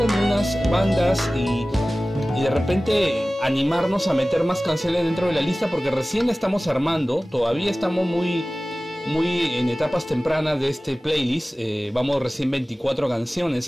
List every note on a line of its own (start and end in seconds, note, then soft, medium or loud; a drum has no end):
0.00 0.60 A1 loud
0.00 0.38 A2 medium
0.00 0.35 E3 medium
0.00 0.32 B3 medium
0.00 0.37 B3 medium
0.00 0.37 C#4 medium
0.00 0.33 G#4 medium
0.00 0.37 G#4 medium
0.00 0.12 B4 medium
0.00 0.34 E5 medium
0.10 0.37 F#5 loud
0.10 clap loud
0.37 0.63 E3 medium
0.37 0.63 B3 medium
0.37 0.64 C#4 medium
0.37 0.64 G#4 medium
0.37 1.43 E5 medium
0.37 tambourine medium
0.63 1.43 A1 loud
0.63 1.05 A2 medium
0.63 1.05 E3 medium
0.63 1.06 B3 medium
0.63 1.71 C#4 medium
0.63 1.05 C#4 medium
0.63 1.72 G#4 medium
0.63 1.04 G#4 medium
0.63 1.72 B4 medium
0.63 kick loud
0.68 1.73 E5 medium
0.92 tambourine medium
1.05 1.33 B3 medium
1.05 1.32 C#4 medium
1.05 1.31 G#4 medium
1.20 clap loud
1.32 1.75 B3 soft
1.32 1.74 C#4 medium
1.32 1.73 G#4 medium
1.46 1.71 A1 medium
1.46 1.72 B5 medium
1.46 tambourine medium
1.73 2.25 A1 loud
1.73 2.15 A2 medium
1.73 2.15 E3 medium
1.73 2.15 A3 medium
1.73 2.81 C#4 medium
1.73 2.15 C#4 loud
1.73 2.81 E4 medium
1.73 2.82 A4 medium
1.73 2.14 A4 loud
1.73 2.25 A5 medium
1.73 kick loud
1.73 snare medium
1.77 1.82 D5 medium
1.83 2.42 E5 medium
1.88 snare medium
2.15 2.57 A2 medium
2.15 2.54 E3 medium
2.15 2.56 A3 medium
2.15 2.56 C#4 medium
2.15 2.56 A4 medium
2.15 high tom medium
2.29 2.42 F#5 medium
2.29 mid tom medium
2.43 2.81 E5 medium
2.56 2.83 E3 medium
2.56 2.83 A3 medium
2.56 2.84 C#4 medium
2.56 2.84 A4 medium
2.56 floor tom loud
2.70 floor tom medium
2.84 3.23 A2 medium
2.84 3.25 E3 medium
2.84 3.25 A3 medium
2.84 3.26 C#4 medium
2.84 3.26 A4 medium
2.84 3.64 C#5 loud
3.25 3.47 A2 soft
3.25 3.48 E3 soft
3.69 3.94 B4 medium
3.80 4.02 A2 soft
3.80 4.04 E3 soft
3.96 4.48 C#5 medium
4.22 4.45 A2 medium
4.22 4.46 E3 medium
4.52 4.74 A2 medium
4.52 4.75 E3 medium
4.52 4.69 C#5 medium
4.67 4.82 B4 medium
4.79 5.02 A2 soft
4.79 5.04 E3 medium
4.79 6.89 A4 medium
5.08 5.50 A2 medium
5.08 5.52 F#3 medium
5.08 5.52 A3 medium
5.08 5.53 C#4 medium
5.08 5.53 F#4 medium
5.51 5.75 A2 soft
5.51 5.76 F#3 soft
6.11 6.35 A2 soft
6.11 6.36 F#3 soft
6.56 6.82 A2 medium
6.56 6.83 F#3 medium
6.88 7.13 A2 soft
6.88 7.15 F#3 medium
7.19 7.45 A2 soft
7.19 7.47 F#3 medium
7.50 11.07 A2 medium
7.50 11.09 E3 medium
7.50 10.89 A4 medium
7.54 11.11 A3 medium
7.54 11.12 C#4 medium
7.54 11.14 E4 medium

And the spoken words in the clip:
algunas bandas y, y de repente animarnos a meter más canciones dentro de la lista porque recién la estamos armando, todavía estamos muy muy en etapas tempranas de este playlist, eh, vamos recién 24 canciones,